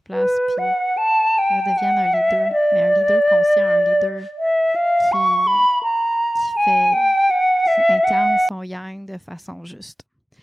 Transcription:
0.13 B4
0.58 F#5
0.97 A5
1.38 G5
1.78 F#5
2.14 E5
2.53 D5
4.38 E5
4.76 F5
5.12 C#6
5.47 B5
5.83 A#5
6.57 G#5
6.93 G5
7.31 F#5
7.67 E5
8.04 F#5

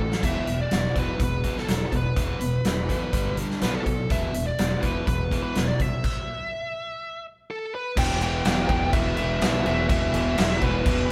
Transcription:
Already playing: A4
0.00 A1 A2 E3
0.12 snare
0.23 E1 E2 B2 E3 E5, kick, closed hi-hat, crash
0.47 E1 E2 B2, closed hi-hat
0.62 D5
0.71 E1 E2 B2, snare, closed hi-hat
0.96 E1 E2 B2 E3 B4, kick, closed hi-hat
1.20 E1 E2 B2, kick, closed hi-hat
1.24 B4
1.44 E2 B2 E3, kick, closed hi-hat
1.57 A4, snare
1.68 E1 E2 B2, snare, closed hi-hat
1.86 A4
1.92 E1 E2 B2, kick, closed hi-hat
1.97 B4
2.16 E1 E2 B2 E3, kick, closed hi-hat
2.41 E1 E2 B2, closed hi-hat
2.65 E1 E2 B2, snare, closed hi-hat
2.89 E2 B2 E3, kick, closed hi-hat
3.13 G1 G2 D3 G3, kick, closed hi-hat
3.37 G2 D3 G3, closed hi-hat
3.50 snare
3.61 B1 B2 F#3 B3 B4, snare, closed hi-hat
3.75 A4
3.86 B1 B2 F#3, kick, closed hi-hat
4.10 E1 E2 B2 E3 E5, kick, closed hi-hat
4.34 E1 E2 B2, closed hi-hat
4.47 D5
4.58 E1 E2 B2, snare, closed hi-hat
4.80 E1 E2 B2 E3 B4, kick, closed hi-hat
5.07 E1 E2 B2 B4, kick, closed hi-hat
5.31 E2 B2 E3, kick, closed hi-hat
5.43 B4
5.55 E1 E2 B2, snare, closed hi-hat
5.67 D5
5.80 C2 E2 B2 E5, kick, closed hi-hat
6.04 kick, crash
7.51 A4
7.75 B4
7.96 E1 E2 B2 E3 G5, kick, crash
8.20 E2 B2 E3 G5, crash
8.45 E1 E2 B2 E3, snare, crash
8.69 E1 E2 B2 E3, kick, crash
8.93 E1 E2 B2 E3 E5, kick, crash
9.16 E2 B2 E3 E5, crash
9.41 B1 E2 B2 E3, snare, crash
9.65 E1 E2 B2 E3, crash
9.89 E1 E2 B2 E3 E5, kick, crash
10.13 E1 E2 B2 E3, crash
10.38 E1 E2 B2 E3, snare, crash
10.62 E1 E2 B2 E3 B4, kick, crash
10.85 E1 E2 B2 E3, kick, crash

